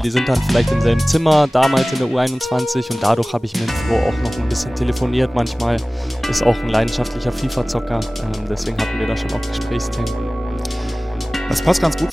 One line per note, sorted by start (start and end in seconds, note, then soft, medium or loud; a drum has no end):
0.04 cabasa soft
0.17 0.28 C#4 medium
0.17 0.28 F#4 medium
0.17 0.28 G4 medium
0.17 0.28 B4 loud
0.35 0.89 G1 medium
0.35 closed hi-hat medium
0.35 cabasa medium
0.49 snare loud
0.49 closed hi-hat medium
0.49 cabasa medium
0.67 0.79 C#5 medium
0.67 closed hi-hat soft
0.67 cabasa soft
0.81 1.06 C#5 medium
0.89 1.11 F#1 medium
0.99 closed hi-hat medium
0.99 cabasa medium
1.13 closed hi-hat medium
1.13 cabasa medium
1.31 snare soft
1.31 closed hi-hat soft
1.31 cabasa soft
1.62 1.71 C#4 medium
1.62 1.71 E4 medium
1.62 1.71 F#4 medium
1.62 1.71 A#4 medium
1.62 1.72 E5 medium
1.62 closed hi-hat medium
1.62 cabasa medium
1.77 1.89 E5 medium
1.77 snare loud
1.77 closed hi-hat medium
1.77 cabasa medium
1.95 snare medium
1.95 closed hi-hat soft
1.95 cabasa soft
2.27 closed hi-hat medium
2.27 cabasa medium
2.41 3.31 A#4 loud
2.41 closed hi-hat medium
2.41 cabasa medium
2.59 closed hi-hat soft
2.59 cabasa soft
2.91 snare soft
2.91 closed hi-hat medium
2.91 cabasa medium
2.94 snare soft
2.98 snare soft
3.01 snare soft
3.01 closed hi-hat medium
3.01 cabasa medium
3.23 closed hi-hat soft
3.23 cabasa soft
3.54 snare medium
3.54 closed hi-hat medium
3.54 cabasa medium
3.68 6.21 B1 medium
3.68 6.21 B3 medium
3.68 6.20 D4 medium
3.68 6.20 F#4 medium
3.68 6.21 A4 medium
3.68 6.21 B4 medium
3.68 6.21 A5 medium
3.68 6.21 D6 medium
3.68 closed hi-hat medium
3.68 crash medium
3.68 impact medium
4.25 closed hi-hat medium
4.32 closed hi-hat medium
4.51 closed hi-hat soft
4.96 closed hi-hat medium
5.46 closed hi-hat medium
5.60 closed hi-hat medium
5.78 closed hi-hat soft
6.10 closed hi-hat medium
6.23 8.76 E1 medium
6.23 8.76 D4 medium
6.23 8.76 E4 medium
6.23 8.76 G4 medium
6.23 8.76 B4 medium
6.23 8.77 D5 medium
6.23 8.77 E6 medium
6.23 closed hi-hat medium
6.74 closed hi-hat medium
6.88 closed hi-hat medium
7.06 closed hi-hat soft
7.38 closed hi-hat medium
7.52 closed hi-hat medium
8.02 closed hi-hat medium
8.16 closed hi-hat medium
8.34 closed hi-hat soft
8.66 closed hi-hat medium
8.79 11.32 A1 medium
8.79 11.31 C#4 medium
8.79 11.31 F#4 medium
8.79 11.31 G4 medium
8.79 11.32 B4 medium
8.79 11.31 B4 medium
8.79 12.11 F#5 medium
8.79 11.32 C#6 medium
8.79 closed hi-hat medium
9.29 closed hi-hat medium
9.43 closed hi-hat medium
9.61 closed hi-hat soft
9.93 closed hi-hat soft
10.07 closed hi-hat medium
10.71 closed hi-hat medium
10.89 closed hi-hat soft
11.21 closed hi-hat soft
11.34 12.11 F#1 medium
11.34 12.11 C#4 medium
11.34 12.11 E4 medium
11.34 12.11 F#4 medium
11.34 12.11 A#4 medium
11.34 12.11 E6 medium
11.34 closed hi-hat medium
11.52 closed hi-hat soft
11.56 closed hi-hat soft
11.59 closed hi-hat soft
11.63 closed hi-hat soft
11.66 closed hi-hat soft
11.71 closed hi-hat soft
11.75 closed hi-hat soft
11.80 closed hi-hat soft
11.84 closed hi-hat soft
11.98 closed hi-hat medium